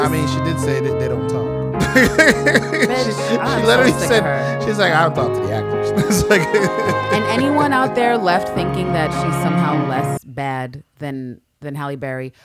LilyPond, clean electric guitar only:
\new Staff \with { instrumentName = "Clean electric guitar" } { \time 3/4 \key des \major \tempo 4 = 106 r2. | <f aes'>8 bes8 <bes des' aes'>4. <bes des' aes'>8 | <f aes'>8 bes8 <bes des' aes'>4. <bes des' aes'>8 | <ees ges'>8 aes8 <aes c' ges'>4. <aes c' ges'>8 |
<ees ges'>8 aes8 <aes c' ges'>4. <aes c' ges'>8 | ees4 <aes des' f'>8 des'4 <aes des' f'>8 | }